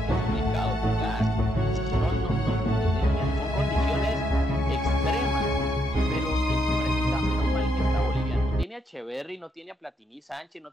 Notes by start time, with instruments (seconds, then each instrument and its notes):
Already playing: sub bass A1, felt piano G#6
0.09 double bass section A1, cello section A2, analog synth bass A2, viola section F#3 A3, french horn section A3, violin section F#5 A5, taiko
0.28 cello section A2, analog synth bass A3, viola section C#4 F#4, taiko mid
0.47 analog synth bass A2
0.64 cello section A2, analog synth bass A3, viola section C#4 F#4
0.83 double bass section A1, cello section A2, analog synth bass A2, viola section F#3 A3
1.01 cello section A2, analog synth bass A2, viola section C#4 F#4
1.19 double bass section A1, cello section A2, viola section A3 C#4, analog synth bass A3
1.37 cello section A2, analog synth bass A2, viola section F#3 A3, taiko
1.56 double bass section A1, cello section A2, analog synth bass A2, french horn section F#3, viola section C#4 F#4, violin section C#5 F#5, taiko mid
1.74 analog synth bass A2, taiko mid
1.92 double bass section A1, cello section A2, analog synth bass A2, viola section F#3 A3, taiko
2.11 cello section A2, analog synth bass A2, viola section C#4 F#4
2.29 double bass section A1, cello section A2, french horn section F#3, viola section A3 C#4, analog synth bass A3, violin section C#5 F#5, taiko mid
2.47 cello section A2, analog synth bass A2, viola section F#3 A3, taiko high
2.65 double bass section A1, cello section A2, analog synth bass A2, french horn section A3, viola section C#4 F#4, violin section F#5 A5, taiko high
2.84 analog synth bass A3, taiko low
3.02 sub bass C#2, analog synth bass C#2, double bass section C#2, cello section C#3, french horn section G#3, viola section G#3 C#4, violin section E5 G#5, taiko
3.21 cello section C#3, analog synth bass C#3, viola section E4 G#4, taiko mid
3.39 analog synth bass C#2
3.58 analog synth bass C#3, cello section C#3, viola section E4 G#4
3.75 analog synth bass C#2, double bass section C#2, cello section C#3, viola section G#3 C#4, felt piano G#5
3.94 analog synth bass C#2, cello section C#3, viola section E4 G#4
4.12 double bass section C#2, analog synth bass C#3, cello section C#3, viola section C#4 E4
4.30 analog synth bass C#2, cello section C#3, viola section G#3 C#4, taiko
4.49 analog synth bass C#2, double bass section C#2, cello section C#3, french horn section C#4, viola section E4 G#4, violin section G#5 C#6, taiko mid
4.67 analog synth bass C#2, taiko mid
4.85 double bass section C#2, analog synth bass C#2, cello section C#3, viola section G#3 C#4, taiko
5.03 analog synth bass C#2, cello section C#3, viola section E4 G#4
5.21 double bass section C#2, analog synth bass C#3, cello section C#3, viola section C#4 E4
5.40 analog synth bass C#2, cello section C#3, viola section G#3 C#4, taiko
5.58 analog synth bass C#2, double bass section C#2, cello section C#3, viola section E4 G#4
5.77 analog synth bass C#3
5.94 analog synth bass C2, sub bass C2, double bass section C2, cello section C3, viola section G#3 C4, french horn section D#4, violin section C6 D#6, taiko
6.12 analog synth bass C3, cello section C3, viola section D#4 G#4
6.31 analog synth bass C2
6.49 analog synth bass C3, cello section C3, viola section D#4 G#4
6.67 analog synth bass C2, double bass section C2, cello section C3, viola section G#3 C4
6.86 analog synth bass C2, cello section C3, viola section D#4 G#4
7.05 double bass section C2, analog synth bass C3, cello section C3, viola section C4 D#4
7.23 analog synth bass C2, cello section C3, viola section G#3 C4, taiko
7.41 analog synth bass C2, double bass section C2, cello section C3, french horn section C4, viola section D#4 G#4, violin section G#5 C6
7.60 analog synth bass C2
7.78 double bass section C2, analog synth bass C2, cello section C3, viola section G#3 C4, taiko
7.97 analog synth bass C2, cello section C3, viola section D#4 G#4
8.15 double bass section C2, analog synth bass C3, cello section C3, viola section C4 D#4
8.33 analog synth bass C2, cello section C3, viola section G#3 C4, taiko
8.51 analog synth bass C2, double bass section C2, cello section C3, viola section D#4 G#4